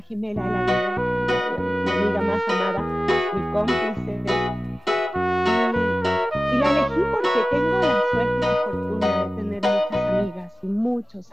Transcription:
0.36 fretless electric bass B1, trumpet F#4
0.67 cavaquinho F#4 B4 D#5 F#5
0.97 fretless electric bass B1, trumpet B4
1.28 cavaquinho F#4 B4 D#5 F#5
1.58 fretless electric bass F#2, trumpet B4
1.86 cavaquinho F#4 B4 D#5 F#5
2.18 trumpet A#4
2.49 cavaquinho F#4 B4 D#5 F#5
2.78 fretless electric bass E2, trumpet G#4
3.08 cavaquinho F#4 G#4 B4 E5
3.37 fretless electric bass E2
3.68 cavaquinho F#4 G#4 B4 E5
3.97 fretless electric bass B1
4.27 cavaquinho F#4 G#4 B4 E5
4.87 cavaquinho F#4 G#4 B4 E5
5.15 fretless electric bass F#2, trumpet F#4
5.45 cavaquinho F#4 A#4 C#5 E5
5.73 fretless electric bass F#2, trumpet B4
6.02 cavaquinho F#4 A#4 C#5 E5, trumpet A#4
6.31 fretless electric bass C#2, trumpet D#5
6.61 cavaquinho F#4 A#4, trumpet C#5
6.65 cavaquinho C#5 E5
6.90 trumpet A#4
7.20 cavaquinho F#4 A#4, trumpet B4
7.24 cavaquinho C#5 E5
7.53 fretless electric bass B1
7.82 cavaquinho D#4 B4 D#5 F#5
8.13 fretless electric bass B1
8.42 cavaquinho D#4 B4 D#5 F#5
8.73 fretless electric bass F#2
9.02 cavaquinho D#4 B4 D#5 F#5
9.63 cavaquinho D#4 B4 D#5 F#5
9.92 fretless electric bass B1, cavaquinho D#4 B4 D#5 F#5

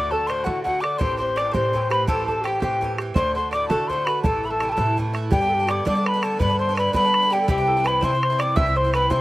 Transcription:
Already playing: upright bass D2, bouzouki A2 D3 A3, mandolin D5, flute D5, tin whistle D6
0.11 bouzouki D3 A3 F#4, mandolin A4, flute A4, tin whistle A5, bodhran
0.27 bouzouki A2 D3 A3 F#4, mandolin C5, flute C5, tin whistle C6, bodhran
0.44 bouzouki A2 D3 A3 F#4, upright bass D3, mandolin F#4, flute F#4, tin whistle F#5, bodhran
0.63 bouzouki A2 D3 A3, mandolin F#4, flute F#4, tin whistle F#5, bodhran
0.68 bouzouki F#4
0.80 bouzouki D3 A3 F#4, mandolin D5, tin whistle D6, bodhran
0.85 flute D5
0.98 upright bass A1, bouzouki A2 E3 C4 G4, mandolin C5, tin whistle C6, bodhran
1.02 flute C5
1.17 bouzouki C4 G4, mandolin C5, flute C5, tin whistle C6, bodhran
1.22 bouzouki E3
1.36 bouzouki A2 E3 C4 G4, mandolin D5, flute D5, tin whistle D6, bodhran
1.49 mandolin C5, tin whistle D6
1.53 upright bass A2, bouzouki A2 E3 C4 G4, flute C5, tin whistle C6, bodhran
1.73 bouzouki A2 E3 C4 G4, bodhran
1.90 bouzouki E3 C4 G4, mandolin B4, tin whistle B5, bodhran
2.07 upright bass A1, bouzouki A2 E3 C4 G4, mandolin A4, flute A4, tin whistle A5, bodhran
2.27 bouzouki C4 G4, mandolin A4, flute A4, tin whistle A5, bodhran
2.31 bouzouki E3
2.42 bouzouki A2 E3, flute F#4 G4, mandolin G4, tin whistle G5, bodhran
2.46 bouzouki C4 G4
2.60 upright bass A2, bouzouki A2 E3 C4 G4, mandolin G4, flute A4, tin whistle G5, bodhran
2.66 flute G4
2.81 bouzouki A2 E3 C4 G4, bodhran
2.98 bouzouki E3 C4 G4, bodhran
3.14 upright bass D2, bouzouki A2 D3 A3, mandolin C5, flute C5, tin whistle C6, bodhran
3.18 bouzouki F#4
3.35 bouzouki D3 A3 F#4, mandolin C5, tin whistle C6, bodhran
3.51 bouzouki A2 D3 A3, mandolin D5, flute D5, tin whistle D6, bodhran
3.55 bouzouki F#4
3.68 upright bass D3, bouzouki D3 A3 F#4, mandolin A4, flute A4, tin whistle A5, bodhran
3.72 bouzouki A2
3.88 bouzouki A2 D3, flute C5, mandolin C5, tin whistle C6, bodhran
3.92 bouzouki A3 F#4
4.05 bouzouki A3 F#4, flute B4, mandolin B4, tin whistle B5, bodhran
4.10 bouzouki D3
4.23 upright bass A1, bouzouki C3 E3 A3 E4, flute A4, mandolin A4, tin whistle A5, bodhran
4.43 bouzouki E3 A3 E4, tin whistle B5, bodhran
4.50 flute A4, mandolin A4, tin whistle A5
4.60 bouzouki C3 E3 A3 E4, bodhran
4.69 mandolin A4, flute A4, tin whistle G5 A5
4.77 upright bass A2, bouzouki C3 E3 A3 E4, bodhran
4.97 bouzouki C3 E3 A3 E4, bodhran
5.14 bouzouki E3 A3 E4, bodhran
5.31 bouzouki G2 D3 B3 D4, upright bass G2, mandolin G4, flute G4, tin whistle G5, bodhran
5.41 bouzouki D3 B3 D4
5.49 flute A4
5.54 flute G4
5.59 bouzouki D3 B3 D4
5.66 bouzouki G2 D3 B3, flute F#4, mandolin D5, bodhran
5.71 bouzouki D4, flute G4, tin whistle D6
5.85 bouzouki G2 D3 B3 D4, upright bass G3, mandolin D5, flute D5, tin whistle D6, bodhran
5.95 bouzouki D3 B3 D4
6.05 flute B4, mandolin B4, tin whistle B5, bodhran
6.14 bouzouki D3 B3 D4
6.22 bouzouki G2 D3 B3 D4, flute A4, tin whistle A5, bodhran
6.39 bouzouki G2 D3 B3 D4, upright bass G2, mandolin B4, flute B4, tin whistle B5, bodhran
6.50 bouzouki D3 B3 D4
6.59 mandolin C5, flute C5, tin whistle C6
6.69 bouzouki D3 B3 D4
6.75 bouzouki G2 D3, mandolin B4, flute B4, tin whistle B5, bodhran
6.79 bouzouki B3 D4
6.93 bouzouki G2 D3 B3 D4, upright bass G3, mandolin B4, flute B4, tin whistle B5, bodhran
7.04 bouzouki D3 B3 D4
7.14 bodhran
7.22 bouzouki D3 B3 D4
7.30 bouzouki G2 D3 B3 D4, mandolin G4, flute G4, tin whistle G5
7.41 flute A4
7.48 upright bass C2, bouzouki G2 E3 C4 E4, mandolin G4, flute G4, tin whistle G5, bodhran
7.58 bouzouki E3 C4 E4
7.67 mandolin A4
7.77 bouzouki E3 C4 E4
7.84 bouzouki G2 E3 C4, mandolin B4, flute B4, tin whistle B5, bodhran
7.89 bouzouki E4
8.01 bouzouki G2 E3 C4, upright bass C3, mandolin C5, flute C5, tin whistle C6, bodhran
8.05 bouzouki E4
8.12 bouzouki E3 C4 E4
8.22 flute C5, bodhran
8.30 bouzouki E3 C4 E4
8.39 bouzouki G2 E3 C4 E4, mandolin D5, flute D5, tin whistle D6, bodhran
8.56 upright bass C2, bouzouki G2 E3 C4 E4, mandolin E5, flute E5, tin whistle E6, bodhran
8.66 bouzouki E3 C4 E4
8.76 mandolin C5, flute C5, tin whistle C6
8.84 bouzouki E3 C4 E4
8.93 bouzouki G2 E3 C4 E4, flute B4, mandolin B4, tin whistle B5, bodhran
9.10 bouzouki G2 E3 C4 E4, upright bass C3, flute C5, mandolin C5, tin whistle C6, bodhran

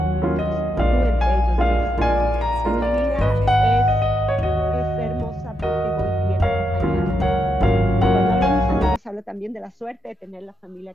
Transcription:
Already playing: upright bass D#2, grand piano C#5 F#5
0.22 grand piano F#3 A#3 C#4 F4
0.39 grand piano D#5
0.77 upright bass A#1, grand piano G#3 A#3 D4 F4 D5 F5
1.21 grand piano G#5
1.58 grand piano G#3 A#3 D4 F4 F5
1.84 muted upright bass stroke
1.97 upright bass A#1, grand piano G#3 A#3 D4 F4 G#5
2.02 grand piano D5
2.41 grand piano A#5
2.65 grand piano G#3 A#3 D4 F4
2.82 grand piano D5
3.19 upright bass G#1, grand piano B4 D#5
3.47 grand piano F#5
3.88 grand piano D#5
4.02 grand piano D#5
4.28 grand piano C#5
4.38 upright bass D#2
4.43 grand piano F#4 D#5
5.20 upright bass C#2
5.59 upright bass D#2, grand piano F#4 A#4 D#5
5.99 upright bass F#2
6.40 upright bass F2, grand piano A#4 C#5 F5
6.80 upright bass D#2, grand piano F#3 A#3 C#4 F4
6.93 upright bass C#2
7.07 upright bass A#1
7.20 upright bass C#2, grand piano A#4 C#5 F#5
7.61 upright bass G#1, grand piano F#3 A#3 C#4 F4 A#4 C#5 F5
8.01 upright bass A#1, grand piano F#3 A#3 C#4 F4 A#4 C#5 F#5
8.41 upright bass B1, grand piano C#5 F5 G#5
8.69 grand piano F#3 A#3 C#4 D#4
8.81 upright bass C#2, grand piano C#5 F#5 A#5

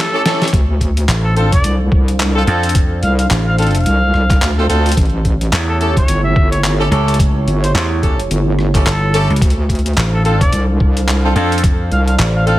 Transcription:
Already playing: analog synth pad A3 E4 G4 C#5, trumpet A4
0.13 horn section C#4 E4 G4 A4
0.25 horn section C#4 E4 G4 A4, snare, closed hi-hat
0.42 snare, closed hi-hat
0.48 closed hi-hat
0.53 wobble bass D2, analog synth pad D4 A4 C5 F5, kick, closed hi-hat
0.81 kick, closed hi-hat
0.97 closed hi-hat
1.08 slap bass A1, clap, closed hi-hat
1.24 trumpet A4
1.36 horn section C4 D4 F4 A4, trumpet A4, closed hi-hat
1.52 trumpet D5, kick, closed hi-hat
1.64 wobble bass C2, closed hi-hat
1.92 wobble bass C2, kick
2.08 closed hi-hat
2.20 clap, closed hi-hat
2.36 horn section C4 D4 F4 A4
2.47 slap bass F2, horn section C4 D4 F4 A4, closed hi-hat
2.63 closed hi-hat
2.69 closed hi-hat
2.75 kick, closed hi-hat
3.03 wobble bass C2, trumpet F5, closed hi-hat
3.19 trumpet F5, closed hi-hat
3.30 slap bass A1, clap, closed hi-hat
3.47 trumpet F5
3.58 horn section C4 D4 F4 A4, trumpet F5, closed hi-hat
3.62 closed hi-hat
3.67 closed hi-hat
3.71 trumpet F5, closed hi-hat
3.75 closed hi-hat
3.77 closed hi-hat
3.80 closed hi-hat
3.84 closed hi-hat
3.86 wobble bass C2, closed hi-hat
4.14 wobble bass C2, cross-stick
4.30 kick, clap, closed hi-hat
4.42 wobble bass D2, clap, closed hi-hat
4.58 horn section C4 D4 F4 A4
4.69 wobble bass D2, horn section C4 D4 F4 A4, closed hi-hat
4.86 closed hi-hat
4.89 closed hi-hat
4.92 closed hi-hat
4.95 wobble bass A1, analog synth pad A3 E4 G4 C#5, kick, closed hi-hat
4.97 closed hi-hat
5.01 closed hi-hat
5.05 closed hi-hat
5.09 closed hi-hat
5.25 kick, closed hi-hat
5.41 closed hi-hat
5.52 slap bass E2, clap, closed hi-hat
5.69 trumpet A4
5.80 horn section C#4 E4 G4 A4, trumpet A4, closed hi-hat
5.97 trumpet C#5, kick, closed hi-hat
6.08 wobble bass G1, closed hi-hat
6.24 trumpet E5
6.36 wobble bass G1, kick
6.51 trumpet C#5, closed hi-hat
6.64 trumpet C#5, clap, closed hi-hat
6.80 horn section C#4 E4 G4 A4
6.91 slap bass C#2, horn section C#4 E4 G4 A4, closed hi-hat
7.08 closed hi-hat
7.14 closed hi-hat
7.19 kick, closed hi-hat
7.47 wobble bass G1, closed hi-hat
7.63 trumpet C5, closed hi-hat
7.74 slap bass E2, trumpet C5, clap
8.03 horn section C#4 E4 G4 A4, kick, closed hi-hat
8.20 closed hi-hat
8.31 wobble bass G1, closed hi-hat
8.59 cross-stick
8.75 horn section C#4 E4 G4 A4, kick, clap, closed hi-hat
8.86 slap bass G1, trumpet A4, clap, closed hi-hat
9.14 horn section C#4 E4 G4 A4, closed hi-hat
9.30 slap bass C#2, closed hi-hat
9.36 closed hi-hat
9.41 wobble bass D2, analog synth pad D4 A4 C5 F5, kick, closed hi-hat
9.50 closed hi-hat
9.69 kick, closed hi-hat
9.75 closed hi-hat
9.79 closed hi-hat
9.86 closed hi-hat
9.88 closed hi-hat
9.93 slap bass A1, clap, closed hi-hat
9.97 closed hi-hat
10.13 trumpet A4
10.25 horn section C4 D4 F4 A4, trumpet A4, closed hi-hat
10.40 trumpet D5, kick, closed hi-hat
10.53 wobble bass C2, closed hi-hat
10.80 wobble bass C2, kick
10.97 closed hi-hat
11.08 clap, closed hi-hat
11.24 horn section C4 D4 F4 A4
11.36 slap bass F2, horn section C4 D4 F4 A4, closed hi-hat
11.52 closed hi-hat
11.58 closed hi-hat
11.64 kick, closed hi-hat
11.91 wobble bass C2, trumpet F5, closed hi-hat
12.08 trumpet F5, closed hi-hat
12.19 slap bass A1, clap, closed hi-hat
12.36 trumpet F5
12.47 horn section C4 D4 F4 A4, trumpet F5, closed hi-hat

